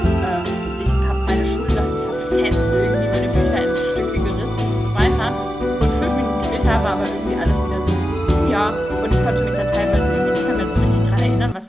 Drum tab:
HH |xxxxxxxx|xxxxxxxx|xxxxxxxx|xxxxxxxx|
SD |--r---r-|r---r--r|--r---r-|r---r--r|
BD |o--oo--o|o--oo--o|o--oo--o|o--oo--o|

HH |xxxxxxxx|xxxxxxxx|xxxxxxxx|
SD |--r---r-|r---r--r|--r---r-|
BD |o--oo--o|o--oo--o|o--oo--o|